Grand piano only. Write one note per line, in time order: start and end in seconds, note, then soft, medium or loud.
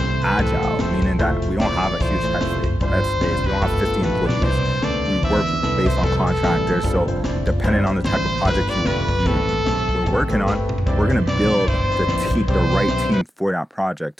0.00 0.17 A2 medium
0.00 0.23 A3 medium
0.00 0.24 E4 medium
0.00 0.24 G4 medium
0.00 0.24 C5 medium
0.38 0.51 A3 medium
0.38 0.52 E4 medium
0.38 0.52 G4 medium
0.38 0.52 C5 medium
0.61 0.71 A3 medium
0.61 0.71 E4 medium
0.61 0.72 G4 medium
0.61 0.72 C5 medium
0.79 1.04 A3 medium
0.79 1.05 E4 medium
0.79 1.05 G4 medium
0.79 1.05 A4 medium
1.19 1.45 A3 loud
1.19 1.45 E4 loud
1.19 1.45 F4 medium
1.19 1.46 C5 loud
1.59 1.85 A3 medium
1.59 1.85 E4 medium
1.59 1.86 F4 medium
1.59 1.86 C5 medium
1.99 2.13 A3 medium
1.99 2.13 E4 medium
1.99 2.14 F4 medium
1.99 2.14 C5 medium
2.23 2.33 A3 medium
2.23 2.33 E4 medium
2.23 2.34 F4 medium
2.23 2.34 C5 medium
2.40 2.66 A3 medium
2.40 2.66 E4 medium
2.40 2.67 F4 medium
2.40 2.67 C5 medium
2.81 3.41 G2 medium
2.81 3.06 G3 medium
2.81 3.07 D4 medium
2.81 3.07 F4 medium
2.81 3.07 C5 medium
3.21 3.47 G3 medium
3.21 3.47 D4 medium
3.21 3.47 F4 medium
3.21 3.48 C5 medium
3.61 4.21 G2 medium
3.61 3.75 A3 medium
3.61 3.75 F4 medium
3.61 3.75 G4 medium
3.61 3.76 B4 medium
3.84 3.94 A3 medium
3.84 3.94 F4 medium
3.84 3.95 G4 soft
3.84 3.95 B4 medium
4.01 4.27 A3 medium
4.01 4.27 F4 medium
4.01 4.28 G4 medium
4.01 4.28 B4 medium
4.41 5.02 C3 medium
4.41 4.67 B3 medium
4.41 4.68 D4 medium
4.41 4.68 E4 medium
4.41 4.68 C5 loud
4.81 5.07 B3 medium
4.81 5.08 D4 medium
4.81 5.08 E4 medium
4.81 5.08 A4 medium
5.22 5.36 B3 medium
5.22 5.36 D4 medium
5.22 5.36 E4 medium
5.22 5.36 C5 medium
5.45 5.55 B3 medium
5.45 5.56 D4 medium
5.45 5.56 E4 medium
5.45 5.56 B4 medium
5.62 5.88 B3 medium
5.62 5.88 D4 medium
5.62 5.89 E4 medium
5.62 5.89 A4 medium
6.02 6.28 G3 medium
6.02 6.29 B3 medium
6.02 6.29 E4 medium
6.02 6.29 A4 medium
6.42 6.69 G3 medium
6.42 6.69 B3 medium
6.42 6.69 E4 medium
6.42 6.70 A4 medium
6.83 7.43 G2 medium
6.83 6.97 G3 medium
6.83 6.97 C4 medium
6.83 6.97 F4 medium
6.83 6.98 A4 medium
7.06 7.16 G3 medium
7.06 7.17 C4 medium
7.06 7.17 F4 medium
7.06 7.17 C5 medium
7.25 7.47 E4 medium
7.25 7.46 C5 medium
7.25 7.46 D5 medium
7.47 7.86 F4 soft
7.47 7.86 D5 medium
7.64 8.24 G2 medium
7.64 7.90 G3 loud
7.64 7.90 C4 medium
7.64 7.90 E4 medium
7.64 7.91 C5 loud
8.05 8.30 G3 medium
8.05 8.30 C4 medium
8.05 8.31 E4 medium
8.05 8.31 C5 medium
8.45 9.05 G2 medium
8.45 8.58 A3 medium
8.45 8.58 F4 medium
8.45 8.59 G4 medium
8.45 8.59 B4 medium
8.68 8.78 A3 medium
8.68 8.78 F4 medium
8.68 8.78 G4 medium
8.68 8.79 B4 medium
8.85 9.10 A3 medium
8.85 9.11 F4 medium
8.85 9.11 G4 medium
8.85 9.11 B4 medium
9.25 9.85 A2 medium
9.25 9.51 A3 medium
9.25 9.51 C4 medium
9.25 9.51 G4 medium
9.25 9.52 B4 medium
9.65 9.91 A3 medium
9.65 9.91 C4 medium
9.65 9.92 G4 medium
9.65 9.92 A4 medium
10.06 10.19 A3 medium
10.06 10.19 C4 medium
10.06 10.20 G4 medium
10.06 10.20 A4 medium
10.28 10.39 A3 medium
10.28 10.39 C4 medium
10.28 10.39 G4 medium
10.28 10.40 B4 medium
10.46 10.72 A3 medium
10.46 10.72 C4 medium
10.46 10.72 G4 medium
10.46 10.73 B4 medium
10.86 11.46 C3 medium
10.86 11.12 C4 loud
10.86 11.12 E4 medium
10.86 11.13 B4 medium
10.86 11.13 D5 loud
11.26 11.52 C4 medium
11.26 11.52 E4 medium
11.26 11.53 B4 medium
11.26 11.53 D5 medium
11.67 11.80 C4 medium
11.67 11.80 E4 medium
11.67 11.81 B4 medium
11.67 11.81 E5 medium
11.89 12.00 C4 medium
11.89 12.00 E4 medium
11.89 12.01 B4 medium
11.89 12.01 D5 medium
12.07 12.33 C4 medium
12.07 12.33 E4 medium
12.07 12.33 B4 medium
12.07 12.34 D5 medium
12.47 13.08 C3 medium
12.47 12.73 C4 medium
12.47 12.74 G4 medium
12.47 12.74 B4 medium
12.47 12.74 D5 medium
12.88 13.14 C4 medium
12.88 13.14 G4 medium
12.88 13.14 B4 medium
12.88 13.15 E5 medium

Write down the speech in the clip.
agile, meaning that we don't have a huge head, fa- head space. We don't have 50 employees. We work based on contractors. So depending on the type of project you you, you we're working on, we're gonna build the team, the right team for that project.